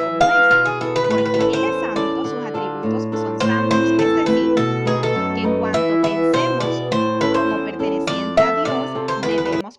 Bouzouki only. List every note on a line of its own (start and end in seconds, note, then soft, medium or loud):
0.00 0.20 E5 medium
0.21 0.51 F5 loud
0.51 0.65 F4 medium
0.65 0.80 G#4 medium
0.81 0.94 A4 medium
0.96 1.02 B4 medium
1.04 1.09 B4 medium
1.10 1.17 B4 medium
1.18 1.24 B4 medium
1.25 1.32 B4 medium
1.34 1.39 B4 medium
1.40 1.47 B4 medium
1.53 1.93 C5 medium
1.96 3.08 D5 medium
3.40 3.68 C5 loud
3.71 3.98 C5 loud
3.99 4.26 A4 medium
4.26 4.54 B4 medium
4.57 4.87 A4 medium
4.87 5.01 G#4 medium
5.03 5.43 A4 medium
5.74 6.01 E5 loud
6.04 6.33 E5 medium
6.34 6.60 C5 medium
6.60 6.88 D5 medium
6.92 7.18 C5 medium
7.21 7.34 B4 medium
7.34 7.75 C5 medium
8.07 8.35 D5 loud
8.37 8.65 E5 loud
8.65 9.08 D5 medium
9.08 9.22 C5 medium
9.23 9.30 B4 medium
9.31 9.37 B4 medium
9.38 9.44 B4 medium
9.45 9.51 B4 soft
9.52 9.59 B4 medium